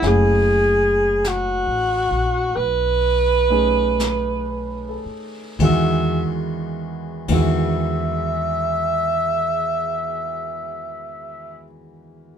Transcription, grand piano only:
0.00 2.56 A3 medium
0.00 2.56 C#4 soft
0.00 2.56 E4 soft
0.00 2.56 G#4 medium
0.00 0.16 F#5 medium
3.50 5.59 A3 soft
3.50 5.60 C#4 soft
3.50 5.59 D#4 soft
3.50 5.60 G#4 medium
4.02 5.28 B4 soft
4.89 6.04 A4 soft
5.60 6.27 E2 medium
5.60 6.28 D#3 medium
5.60 6.28 E3 soft
5.60 6.28 G#3 medium
5.60 6.28 F#4 medium
7.29 11.62 E2 medium
7.29 11.65 D#3 soft
7.29 11.64 E3 medium
7.29 11.64 G#3 soft
7.29 11.65 F#4 medium

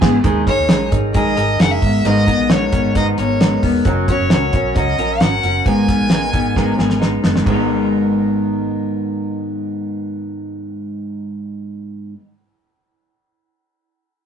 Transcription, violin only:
0.48 0.89 C#5 loud
1.15 1.62 D#5 medium
1.61 1.73 F#5 medium
1.71 2.08 E5 medium
2.06 2.52 D#5 loud
2.51 2.95 C#5 medium
2.97 3.06 D#5 medium
3.19 3.60 C#5 medium
4.08 4.71 C#5 medium
4.77 5.22 D#5 medium
5.20 5.65 F#5 medium
5.67 6.98 G#5 loud

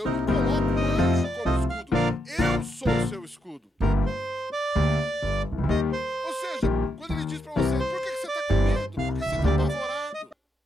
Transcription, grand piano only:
0.05 0.25 C2 medium
0.05 0.25 C3 medium
0.05 0.25 G3 soft
0.05 0.25 A#3 soft
0.05 0.25 D#4 medium
0.26 0.95 G1 medium
0.26 0.95 G2 medium
0.26 0.94 C3 medium
0.26 0.95 G3 medium
0.26 0.95 A#3 medium
0.30 0.96 D#4 medium
0.98 1.18 F2 medium
0.98 1.18 C3 medium
0.98 1.18 F3 medium
0.98 1.18 A3 medium
0.98 1.18 F4 medium
1.45 1.65 C2 medium
1.45 1.65 C3 medium
1.45 1.65 F3 soft
1.45 1.65 A3 soft
1.45 1.65 F4 medium
1.92 2.07 D3 medium
1.92 2.07 F3 medium
1.92 2.07 A#3 medium
2.39 2.54 D3 medium
2.39 2.54 F3 medium
2.39 2.54 A#3 medium
2.87 3.02 D3 medium
2.87 3.02 F3 medium
2.87 3.02 A#3 medium
3.82 4.01 G1 medium
3.82 4.01 G2 medium
3.82 4.01 D3 medium
3.82 4.02 A3 medium
3.82 4.02 A#3 medium
3.82 4.02 G4 medium
4.76 4.95 D2 medium
4.76 4.95 D3 medium
4.76 4.95 A3 medium
4.76 4.96 A#3 medium
4.76 4.96 G4 medium
5.23 5.42 G1 medium
5.23 5.42 G2 medium
5.52 5.58 C2 soft
5.58 5.64 C#2 medium
5.64 5.69 D2 medium
5.69 5.89 D#2 medium
5.69 5.89 D#3 medium
5.69 5.89 G3 medium
5.69 5.89 A#3 medium
5.69 5.89 G4 medium
6.62 6.82 A#1 medium
6.62 6.82 A#2 medium
6.62 6.82 D#3 medium
6.62 6.82 G3 medium
6.62 6.83 A#3 medium
6.62 6.82 G4 medium
7.10 7.30 D#2 medium
7.10 7.30 D#3 medium
7.56 7.76 C2 medium
7.56 7.76 C3 medium
7.56 7.76 E3 medium
7.56 7.76 G3 medium
7.56 7.76 C4 medium
7.56 7.76 G4 medium
8.49 8.70 G1 medium
8.49 8.69 G2 medium
8.49 8.69 E3 medium
8.49 8.70 G3 medium
8.49 8.70 C4 medium
8.49 8.70 G4 medium
8.97 9.17 C2 medium
8.97 9.17 C3 medium
9.27 9.32 B1 soft
9.33 9.38 C2 medium
9.39 9.44 C#2 medium
9.44 9.64 D2 medium
9.44 9.64 D3 medium
9.44 9.64 G3 medium
9.44 9.64 A#3 medium
9.44 9.64 G4 medium

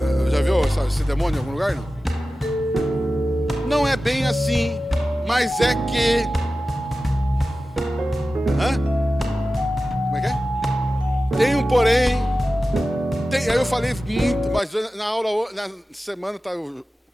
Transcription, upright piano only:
0.00 2.71 G3 medium
0.00 2.72 A#3 medium
0.00 2.72 D4 medium
0.00 2.73 E4 medium
2.74 5.58 C#3 medium
2.74 5.57 F#3 medium
2.74 5.58 A3 medium
2.78 5.59 E4 medium
5.60 8.43 F#3 medium
5.60 8.43 A#3 medium
5.60 5.71 B3 soft
5.64 7.73 D#4 medium
5.69 8.47 C4 soft
7.76 7.98 F4 soft
7.76 7.98 A#4 medium
7.98 8.33 F#4 medium
7.98 8.33 C5 medium
8.35 8.69 D#4 soft
8.35 8.69 G#4 medium
8.46 11.28 G#3 medium
8.46 11.29 B3 medium
8.46 11.30 C#4 medium
8.46 11.30 E4 medium
11.31 12.72 A3 medium
11.31 12.73 C#4 medium
11.31 12.73 D4 medium
11.35 12.74 F#4 medium
12.73 14.15 G#3 medium
12.73 14.15 B3 medium
12.73 14.16 D4 medium
12.73 14.17 F#4 medium
14.16 14.59 F#3 medium
14.16 14.59 B3 medium
14.16 14.59 C#4 medium
14.20 14.59 E4 medium

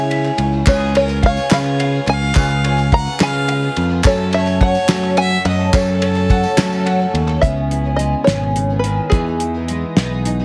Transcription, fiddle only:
0.00 0.43 C#5 medium
0.70 0.95 G#4 medium
0.98 1.23 A#4 medium
1.26 1.51 C#5 medium
1.53 2.05 C#5 medium
2.11 2.90 F5 medium
2.95 3.20 F#5 loud
3.24 3.82 F5 medium
4.07 4.32 A4 medium
4.37 4.61 C#5 medium
4.64 5.15 C#5 loud
5.20 5.45 E5 medium
5.48 5.73 D#5 medium
5.77 7.12 A4 medium

